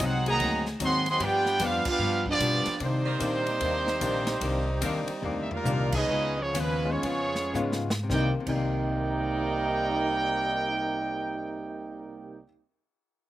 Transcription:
0.00 C2 G#2 F#3 C4 D#4 F#4, kick, hi-hat pedal, ride
0.05 D#4 G#4 C5 F#5
0.26 D#3 F#3 A#3 C4 D#4 G#4, ride
0.30 D#5 F#5 A#5
0.39 D2 G#2 F#3 C4, kick, ride
0.43 D#4
0.66 snare
0.80 D#2 G#2 F#3 C4 D#4, kick, hi-hat pedal, ride
0.84 D#3 F#3 G#4 D#5 F#5 C6
1.06 D#3 C4, ride
1.10 F#3 G#4 D#5 F#5 C6
1.19 G2 F3 B3 D4 G4, kick, ride
1.23 D4 F4 B4 D5 G5
1.46 snare
1.59 F2 G2 F3 B3 D4 F4, kick, hi-hat pedal, ride
1.65 D4 G4 B4 F5
1.85 B3 D4 F4, kick, crash
1.90 D4 G4 B4 F5
1.99 G2 F3 B3
2.03 D4
2.26 F3 B3 D4, kick
2.31 B3 F4 G4 D5
2.39 G2 B2 F3 B3 D4, kick, hi-hat pedal, ride
2.65 muted upright bass stroke, snare, ride
2.80 C3 D#3 A#3 D4, kick, ride
2.84 G3 A#3 C4 D#4 G4 C5
3.05 D#3 C4 A#4 D5
3.19 A#2 C3 D#3 A#3 D4, kick, hi-hat pedal, ride
3.46 ride
3.60 D#2 C3 D#3 A#3 D4, kick, ride
3.87 snare
4.00 A#1 C3 D#3 A#3 D4, kick, hi-hat pedal, ride
4.27 snare, ride
4.40 C2 C3 D#3 A#3, kick, ride
4.45 D4
4.81 D#2 C3 D#3 A#3 C4 D4 A#4, kick, hi-hat pedal, ride
5.08 muted upright bass stroke, ride
5.21 D2 C3 D#3 A#3, floor tom
5.25 D4
5.42 E5
5.51 G3 A#3 D#4 F4 A#4 D5 F5, floor tom
5.64 C2 C3 D#3 A#3 D4, hi-hat pedal, mid tom
5.92 F3 G#3 B3 C#4 D#4 G#4, kick, crash
5.96 C#4 G#4 B4 D#5
6.09 C#2 C#3 G#3 B3
6.13 F4
6.39 F3 G#3 B3 C#4 F4 G#4 C#5
6.53 D#2 C#3 F3 G#3 B3 F4, kick, hi-hat pedal, ride
6.60 G#3 C#4 F4 B4
6.85 G#3 B3 C#4 D#4 F4
6.89 F3 G#3 B3 C#4 F4 G#4 C#5
7.03 F2 C#3 G#3 B3 F4, kick, ride
7.35 snare
7.54 G#2 C#3 G#3 B3 C#4 D#4 F4, hi-hat pedal
7.72 snare
7.90 snare
8.03 C3
8.09 C2 C3 D#3 G3 A#3 C4 D4 D#4 A#4 D5 G5, kick, snare
8.19 A#3
8.40 C3
8.46 C2 C3 D#3 G3 A#3 C4 D#4 A#4 D5, kick, crash
8.50 D#4 A#4 G5
8.55 A#3

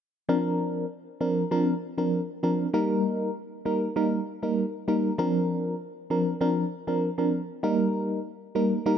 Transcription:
0.29 F3 C4 D4 A#4
1.21 F3 C4 D4 A#4
1.51 F3 C4 D4 A#4
1.98 F3 C4 D4 A#4
2.43 F3 C4 D4 A#4
2.74 G3 A#3 D#4 A#4
3.65 G3 A#3 D#4 A#4
3.96 G3 A#3 D#4 A#4
4.42 G3 A#3 D#4 A#4
4.88 G3 A#3 D#4 A#4
5.18 F3 C4 D4 A#4
6.10 F3 C4 D4 A#4
6.41 F3 C4 D4 A#4
6.87 F3 C4 D4 A#4
7.18 F3 C4 D4 A#4
7.63 G3 A#3 D#4 A#4
8.55 G3 A#3 D#4 A#4
8.86 G3 A#3 D#4 A#4

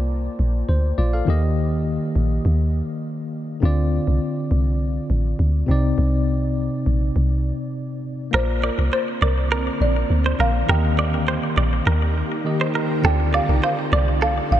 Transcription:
Already playing: C2 A#3 F4 C5 D5
0.39 A#1
0.69 D2 C5
0.98 A#1 F4 D5
1.13 A4 F5
1.25 D#2 D#3 A#3 G4
1.30 D#5
2.16 A#1
2.45 D#2
3.60 D2 D3 C4 F4
3.65 D5
4.07 C2
4.51 C2
5.10 A1
5.39 D2
5.66 C2 C3 C4 D#4
5.71 D5
5.98 C2
6.86 A#1
7.16 C2
8.31 A#1 D3 A#3 C4 F4 A#4 C5
8.36 D5
8.64 A#4 D5
8.78 C2
8.93 C5
9.22 C2 A#4 D5
9.52 A#4
9.80 A#1 D5
10.10 D2
10.26 C5
10.39 A#1 A#4 F5
10.66 D#2 D#3 A#3 D#4 G4 A#4 G5
10.71 D#5
10.99 D5
11.28 C5
11.57 A#1 D5
11.86 D#2 A#4
12.44 D#3 A#3 G4 D#5
12.61 C5
12.75 A#4
13.01 D2 D3 A3 C4 F4 A4 G5
13.06 D5
13.34 D5 F5
13.49 C2
13.64 C5 F5
13.92 C2 D5
14.22 A4 F5
14.51 A1 F5

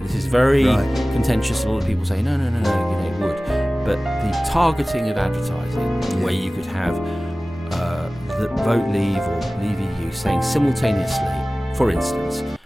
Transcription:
Already playing: F3 G3 A#3 F4 G4 A4 A#4
0.07 C2 C#3 C4 E4 A#4, brush sweep
0.62 C#3 A#3
0.69 C4 E4
0.94 G4, snare, hi-hat pedal
1.14 A#4
1.34 C5
1.51 C#5, snare
1.79 F2 D#3 G#3 G#4, brush sweep, snare
2.61 F3 G#3 D#4 C5, snare, hi-hat pedal
2.66 G5
3.21 D5, muted upright bass stroke
3.47 C2 C4 F4 G#4 D#5, brush sweep
4.06 F5
4.32 G5, snare, hi-hat pedal
4.88 D#5, muted upright bass stroke
5.16 B1 D3 A3 B3 D4 B4, brush sweep
5.72 D3 A3 B3
5.77 F4
6.02 F2, snare, hi-hat pedal
6.85 E2 E3 G#3 D4 F4, brush sweep
7.71 B1, snare, hi-hat pedal
8.29 D5
8.50 C3 A3
8.56 A1 G3 C4 A4 E5, brush sweep, snare
8.60 G4 C5
9.15 C5 F5
9.41 A#1, snare, hi-hat pedal
10.25 E1 A3 E4 C5 G5, brush sweep
10.83 E5
11.10 C2 G5, snare, hi-hat pedal
11.91 D2 D3 F3 A3 D4, brush sweep
11.96 C4 F4 D5

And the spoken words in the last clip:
This is very Right. contentious. A lot of people say no, no, no, no. You know, it would. But the targeting of advertising, Yeah. where you could have uh, the vote leave or leave EU saying simultaneously, for instance,